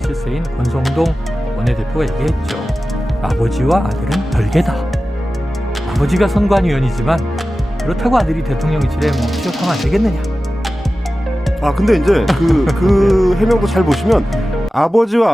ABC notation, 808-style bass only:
X:1
M:4/4
L:1/16
Q:1/4=147
K:Bbm
V:1 name="808-style bass" clef=bass
E,,,4- E,,, E,,4- E,, E,,,6 | E,,,6 E,,2 z2 E,,,4 E,,,2 | B,,,8- B,,,2 B,,,6 | B,,,8- B,,,2 B,,,4 B,,,2 |
E,,,4- E,,, E,,4- E,, E,,,6 | E,,,6 E,,6 z4 | B,,,8- B,,,2 B,,,6 | B,,,8- B,,,2 B,,,4 B,,,2 |
E,,,4- E,,, E,,4- E,, E,,,6 |]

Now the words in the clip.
실세인 권성동 원내대표가 얘기했죠. 아버지와 아들은 별개다. 아버지가 선관위원이지만 그렇다고 아들이 대통령실에 뭐 취업하면 안 되겠느냐. 아 근데 이제 그그 해명도 잘 보시면 네. 아버지와